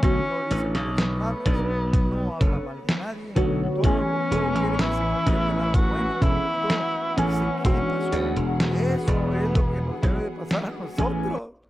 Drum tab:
HH |x-xxx-x-x-x-x-x-|x-xxx-x-x-x-x-x-|x-xxx-x-x-x-x-x-|
SD |---oo-------o---|----o-------o---|----o-------o---|
BD |o-----o-o-o---o-|o-----o-o-o-----|o-----o-o-o---o-|